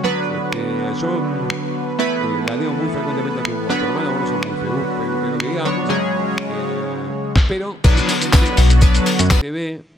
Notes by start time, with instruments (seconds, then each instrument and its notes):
Already playing: supersaw synth F#4
0.03 supersaw synth D3 B3 B4, synth keys F#3 B3 D4 B4
0.53 finger snap
1.50 finger snap
1.99 supersaw synth E3 B3 A4, synth keys A3 B3 E4 B4
2.48 finger snap
3.45 finger snap
3.69 supersaw synth D3 F#4, synth keys F#3 B3 D4 B4
4.43 finger snap
5.40 finger snap
5.65 synth keys F#3 B3 D4 C#5
5.89 synth keys C#3 F#3 G#3 C#4 G#4, supersaw synth C#3 G#3 C#5
6.38 finger snap
7.36 kick, snare
7.84 analog synth bass B1, supersaw synth D3 F#3 B3 F#4, synth keys F#3 B3 D4 B4, kick, crash, tambourine, shaker
7.97 closed hi-hat, shaker
8.08 open hi-hat, tambourine, shaker
8.22 closed hi-hat, tambourine, shaker
8.33 synth keys F#3 B3 D4 B4, kick, snare, clap, tambourine, shaker
8.46 closed hi-hat, shaker
8.57 analog synth bass B1, open hi-hat, tambourine, shaker
8.70 closed hi-hat, shaker
8.81 synth keys F#3 B3 D4 B4, kick, tambourine, shaker
8.95 closed hi-hat, shaker
9.06 open hi-hat, tambourine, shaker
9.19 analog synth bass F#2, closed hi-hat, shaker
9.30 synth keys F#3 B3 D4 B4, kick, snare, clap, tambourine, shaker